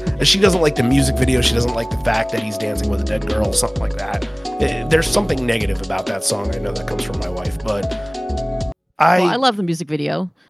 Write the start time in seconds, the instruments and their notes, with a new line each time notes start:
Already playing: analog synth pad C#4 C#5, ambient pad F#4 B4 E5
0.07 sub bass F#1, kick, closed hi-hat, shaker
0.21 cross-stick, shaker
0.30 open hi-hat, shaker
0.45 kalimba E5, kick, closed hi-hat, shaker
0.53 snare, closed hi-hat, shaker
0.64 ambient pad D#6, closed hi-hat
0.76 tine electric piano A3 C#4 E4 G#4, kalimba F#5, open hi-hat, shaker
0.91 sub bass B1, kalimba F#5, shaker
0.99 sub bass C#2, kalimba E5, closed hi-hat, shaker
1.14 kalimba E5
1.22 kick, open hi-hat, shaker
1.37 tine electric piano A3 C#4 E4 G#4, cross-stick, shaker
1.45 snare, closed hi-hat, shaker
1.60 tine electric piano A3 C#4 E4 F#4, kick, closed hi-hat, shaker
1.68 kalimba A5, open hi-hat, shaker
1.83 kalimba A5, closed hi-hat, shaker
1.91 sub bass F#1, kick, closed hi-hat, shaker
2.06 cross-stick, shaker
2.14 kalimba E5, open hi-hat, shaker
2.29 closed hi-hat, shaker
2.37 snare, closed hi-hat, shaker
2.52 kalimba E5, closed hi-hat, shaker
2.60 tine electric piano A3 C#4 E4 G#4, open hi-hat, shaker
2.75 sub bass B1, shaker
2.84 sub bass C#2, closed hi-hat, shaker
2.98 shaker
3.07 sub bass F#1, open hi-hat, shaker
3.21 tine electric piano A3 C#4 E4 G#4, cross-stick, shaker
3.30 sub bass C#2, snare, closed hi-hat, shaker
3.45 tine electric piano A3 C#4 E4 F#4, kalimba C#5, kick, closed hi-hat, shaker
3.53 kalimba B4, open hi-hat, shaker
3.68 closed hi-hat, shaker
3.76 sub bass G#1, ambient pad G#4, kick, closed hi-hat, shaker
3.91 cross-stick, shaker
3.99 open hi-hat, shaker
4.14 ambient pad C#5, kalimba D#5, kick, closed hi-hat, shaker
4.22 snare, closed hi-hat, shaker
4.37 closed hi-hat
4.45 tine electric piano B3 D#4 F#4 G#4, kalimba F#5, ambient pad F#5, open hi-hat, shaker
4.60 sub bass C#2, kalimba F#5, shaker
4.68 sub bass D#1, kalimba D#5, closed hi-hat, shaker
4.83 kalimba D#5
4.91 kick, open hi-hat, shaker
5.06 tine electric piano B3 D#4 F#4 G#4, cross-stick, shaker
5.14 kalimba D#5, snare, closed hi-hat, shaker
5.29 tine electric piano B3 D#4 F#4 G#4, kalimba D#5, kick, closed hi-hat, shaker
5.37 open hi-hat, shaker
5.52 closed hi-hat, shaker
5.60 sub bass G#1, kick, closed hi-hat, shaker
5.75 cross-stick, shaker
5.84 open hi-hat, shaker
5.98 kalimba D#5, closed hi-hat, shaker
6.07 snare, closed hi-hat, shaker
6.21 closed hi-hat
6.30 tine electric piano B3 D#4 F#4 G#4, kalimba C#5, open hi-hat, shaker
6.44 sub bass C#2, kalimba C#5, shaker
6.53 sub bass D#1, closed hi-hat, shaker
6.76 kalimba D#5, open hi-hat, shaker
6.91 tine electric piano B3 D#4 F#4 G#4, cross-stick, shaker
6.99 snare, closed hi-hat, shaker
7.14 tine electric piano B3 D#4 F#4 G#4, kick, closed hi-hat, shaker
7.22 open hi-hat, shaker
7.37 closed hi-hat, shaker
7.45 sub bass A1, kick, closed hi-hat, shaker
7.60 cross-stick, shaker
7.68 open hi-hat, shaker
7.83 kalimba E5, kick, closed hi-hat, shaker
7.91 snare, closed hi-hat, shaker
8.06 closed hi-hat
8.14 tine electric piano B3 C#4 F#4 G#4, kalimba F#5, open hi-hat, shaker
8.29 sub bass C#2, kalimba F#5, shaker
8.37 sub bass E1, kalimba E5, closed hi-hat, shaker
8.52 kalimba E5
8.60 kick, open hi-hat, shaker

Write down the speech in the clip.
she doesn't like the music video. She doesn't like the fact that he's dancing with a dead girl, something like that. Eh, There's something negative about that song. I know that comes from my wife, but I, well, I love the music video